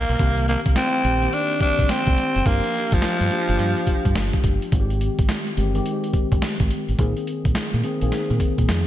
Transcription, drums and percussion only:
0.09 closed hi-hat medium
0.19 kick loud
0.19 closed hi-hat medium
0.37 closed hi-hat medium
0.48 closed hi-hat medium
0.66 kick loud
0.66 closed hi-hat medium
0.76 snare loud
0.76 closed hi-hat medium
0.94 closed hi-hat soft
1.04 closed hi-hat medium
1.22 closed hi-hat medium
1.33 closed hi-hat medium
1.51 closed hi-hat soft
1.60 kick medium
1.60 closed hi-hat medium
1.79 kick medium
1.79 closed hi-hat soft
1.89 snare loud
1.89 closed hi-hat medium
2.07 kick loud
2.07 closed hi-hat soft
2.18 closed hi-hat medium
2.36 closed hi-hat medium
2.46 kick loud
2.46 closed hi-hat medium
2.64 closed hi-hat medium
2.74 closed hi-hat medium
2.92 kick loud
2.92 closed hi-hat medium
3.02 snare loud
3.02 closed hi-hat medium
3.20 closed hi-hat soft
3.31 closed hi-hat medium
3.48 closed hi-hat medium
3.59 closed hi-hat medium
3.77 closed hi-hat soft
3.87 kick medium
3.87 closed hi-hat medium
4.05 kick medium
4.05 closed hi-hat medium
4.16 snare loud
4.16 closed hi-hat medium
4.33 kick loud
4.33 closed hi-hat soft
4.44 kick loud
4.44 closed hi-hat medium
4.62 closed hi-hat medium
4.72 kick loud
4.72 closed hi-hat medium
4.90 closed hi-hat medium
5.01 closed hi-hat medium
5.19 kick loud
5.19 closed hi-hat medium
5.29 snare loud
5.29 closed hi-hat medium
5.47 closed hi-hat soft
5.57 closed hi-hat medium
5.75 closed hi-hat medium
5.86 closed hi-hat medium
6.04 closed hi-hat soft
6.13 kick medium
6.13 closed hi-hat medium
6.32 kick medium
6.32 closed hi-hat medium
6.42 snare loud
6.42 closed hi-hat medium
6.60 kick medium
6.60 closed hi-hat medium
6.71 closed hi-hat medium
6.89 closed hi-hat medium
6.99 kick loud
6.99 closed hi-hat medium
7.17 closed hi-hat medium
7.27 closed hi-hat medium
7.45 kick loud
7.45 closed hi-hat medium
7.55 snare loud
7.55 closed hi-hat medium
7.73 closed hi-hat soft
7.84 closed hi-hat medium
8.01 closed hi-hat medium
8.12 snare medium
8.12 closed hi-hat medium
8.30 closed hi-hat soft
8.40 kick medium
8.40 closed hi-hat medium
8.58 kick medium
8.58 closed hi-hat medium
8.69 snare loud
8.69 closed hi-hat medium

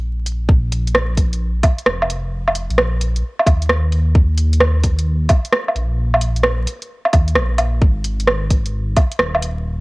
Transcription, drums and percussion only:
0.26 closed hi-hat soft
0.49 kick loud
0.72 closed hi-hat medium
0.87 closed hi-hat soft
0.95 cross-stick loud
1.17 kick medium
1.17 closed hi-hat medium
1.33 closed hi-hat soft
1.63 kick loud
1.63 closed hi-hat medium
1.63 low woodblock medium
1.78 closed hi-hat soft
1.86 cross-stick loud
2.02 low woodblock medium
2.10 closed hi-hat medium
2.48 low woodblock medium
2.55 closed hi-hat medium
2.71 closed hi-hat soft
2.78 cross-stick loud
3.01 closed hi-hat medium
3.16 closed hi-hat soft
3.39 low woodblock medium
3.46 kick loud
3.46 closed hi-hat medium
3.46 low woodblock medium
3.62 closed hi-hat soft
3.69 cross-stick loud
3.92 closed hi-hat medium
4.15 kick loud
4.38 closed hi-hat medium
4.53 closed hi-hat soft
4.61 cross-stick loud
4.84 kick medium
4.84 closed hi-hat medium
4.99 closed hi-hat soft
5.29 kick loud
5.29 closed hi-hat medium
5.29 low woodblock medium
5.45 closed hi-hat soft
5.52 cross-stick loud
5.68 low woodblock medium
5.76 closed hi-hat medium
6.14 low woodblock medium
6.21 closed hi-hat medium
6.36 closed hi-hat soft
6.43 cross-stick loud
6.67 closed hi-hat medium
6.82 closed hi-hat soft
7.05 low woodblock soft
7.13 kick loud
7.13 closed hi-hat medium
7.13 low woodblock soft
7.28 closed hi-hat soft
7.35 cross-stick loud
7.58 closed hi-hat medium
7.58 low woodblock medium
7.82 kick loud
8.05 closed hi-hat medium
8.20 closed hi-hat soft
8.28 cross-stick loud
8.51 kick medium
8.51 closed hi-hat medium
8.66 closed hi-hat soft
8.97 kick loud
8.97 closed hi-hat medium
8.97 low woodblock soft
9.12 closed hi-hat soft
9.19 cross-stick loud
9.35 low woodblock soft
9.42 closed hi-hat medium

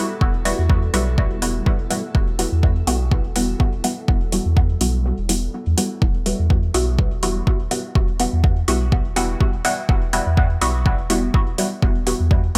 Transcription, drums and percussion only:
0.21 kick loud
0.45 open hi-hat medium
0.70 kick loud
0.94 open hi-hat medium
1.18 kick loud
1.42 open hi-hat medium
1.66 kick loud
1.91 open hi-hat medium
2.15 kick loud
2.39 open hi-hat medium
2.63 kick loud
2.87 open hi-hat medium
3.11 kick loud
3.36 open hi-hat medium
3.60 kick loud
3.84 open hi-hat medium
4.08 kick loud
4.32 open hi-hat medium
4.57 kick loud
4.81 open hi-hat medium
5.29 open hi-hat medium
5.78 open hi-hat medium
6.02 kick loud
6.26 open hi-hat medium
6.50 kick loud
6.74 open hi-hat medium
6.99 kick loud
7.23 open hi-hat medium
7.47 kick loud
7.71 open hi-hat medium
7.95 kick loud
8.20 open hi-hat medium
8.44 kick loud
8.68 open hi-hat medium
8.92 kick loud
9.16 open hi-hat medium
9.41 kick loud
9.65 open hi-hat medium
9.89 kick loud
10.13 open hi-hat medium
10.37 kick loud
10.62 open hi-hat medium
10.86 kick loud
11.10 open hi-hat medium
11.34 kick loud
11.58 open hi-hat medium
11.82 kick loud
12.07 open hi-hat medium
12.31 kick loud

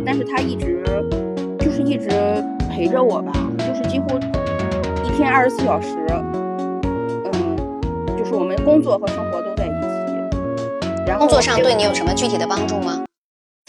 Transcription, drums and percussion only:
0.12 snare soft
0.12 closed hi-hat medium
0.37 snare loud
0.37 closed hi-hat medium
0.62 kick medium
0.62 closed hi-hat medium
0.86 kick loud
0.86 closed hi-hat medium
1.11 kick medium
1.11 snare soft
1.11 closed hi-hat medium
1.37 snare soft
1.37 closed hi-hat medium
1.61 kick loud
1.61 closed hi-hat medium
1.86 closed hi-hat medium
2.10 snare loud
2.10 closed hi-hat medium
2.35 closed hi-hat medium
2.60 kick loud
2.60 snare soft
2.60 closed hi-hat medium
2.85 closed hi-hat medium
3.10 closed hi-hat medium
3.34 kick loud
3.34 snare medium
3.59 snare medium
3.84 high tom medium
4.09 mid tom medium
4.21 mid tom medium
4.34 kick loud
4.34 mid tom medium
4.46 mid tom medium
4.59 mid tom medium
4.71 floor tom medium
4.83 floor tom loud
4.96 floor tom medium
5.09 kick loud
5.09 closed hi-hat medium
5.34 closed hi-hat medium
5.59 snare loud
5.59 closed hi-hat medium
5.83 closed hi-hat medium
6.08 kick loud
6.08 closed hi-hat medium
6.33 closed hi-hat medium
6.58 closed hi-hat medium
6.83 kick loud
6.83 closed hi-hat medium
7.08 closed hi-hat medium
7.33 snare medium
7.33 closed hi-hat medium
7.58 kick medium
7.58 closed hi-hat medium
7.82 kick loud
7.82 closed hi-hat medium
8.07 kick medium
8.07 closed hi-hat medium
8.32 closed hi-hat medium
8.58 kick loud
8.58 closed hi-hat medium
8.83 closed hi-hat soft
9.07 snare loud
9.07 closed hi-hat medium
9.32 closed hi-hat medium
9.58 kick loud
9.58 closed hi-hat medium
9.82 closed hi-hat medium
10.07 closed hi-hat medium
10.32 kick loud
10.32 closed hi-hat medium
10.57 snare soft
10.57 closed hi-hat medium
10.82 snare medium
10.82 closed hi-hat medium
11.07 kick medium
11.07 closed hi-hat medium
11.32 kick loud
11.32 snare medium
11.57 high tom medium
11.69 mid tom medium
11.82 mid tom medium
12.07 kick loud
12.07 closed hi-hat medium
12.31 closed hi-hat medium
12.57 snare medium
12.57 closed hi-hat medium
12.82 snare soft
12.82 closed hi-hat medium

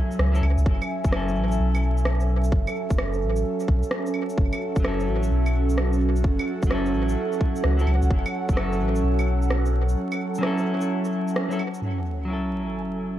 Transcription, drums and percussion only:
0.11 shaker medium
0.19 cross-stick loud
0.35 shaker soft
0.43 claves soft
0.58 shaker medium
0.66 kick loud
0.82 claves medium
0.82 shaker soft
1.04 kick loud
1.04 shaker medium
1.12 cross-stick loud
1.28 shaker soft
1.52 shaker medium
1.75 claves medium
1.75 shaker soft
1.98 shaker medium
2.05 cross-stick loud
2.20 shaker soft
2.44 shaker medium
2.52 kick loud
2.67 claves medium
2.67 shaker soft
2.90 kick loud
2.90 shaker medium
2.98 cross-stick loud
3.13 shaker soft
3.36 shaker medium
3.60 shaker soft
3.68 kick loud
3.83 shaker medium
3.91 cross-stick loud
4.06 shaker soft
4.14 claves soft
4.29 shaker medium
4.38 kick loud
4.53 claves medium
4.53 shaker soft
4.76 kick loud
4.76 shaker medium
4.85 cross-stick loud
5.00 shaker soft
5.23 shaker medium
5.46 claves medium
5.46 shaker soft
5.70 shaker medium
5.78 cross-stick loud
5.93 shaker soft
6.16 shaker medium
6.24 kick loud
6.39 claves medium
6.39 shaker soft
6.63 kick loud
6.63 shaker medium
6.71 cross-stick loud
6.86 shaker soft
7.09 shaker medium
7.32 shaker soft
7.41 kick loud
7.56 shaker medium
7.64 cross-stick loud
7.79 shaker soft
7.87 claves soft
8.02 shaker medium
8.11 kick loud
8.26 claves medium
8.26 shaker soft
8.49 kick loud
8.49 shaker medium
8.57 cross-stick loud
8.72 shaker soft
8.96 shaker medium
9.19 claves medium
9.19 shaker soft
9.42 shaker medium
9.50 cross-stick loud
9.66 shaker soft
9.89 shaker medium
10.12 claves medium
10.12 shaker soft
10.35 shaker medium
10.43 cross-stick loud
10.58 shaker soft
10.81 shaker medium
11.05 shaker soft
11.28 shaker medium
11.36 cross-stick loud
11.51 shaker soft
11.59 claves soft
11.74 shaker medium

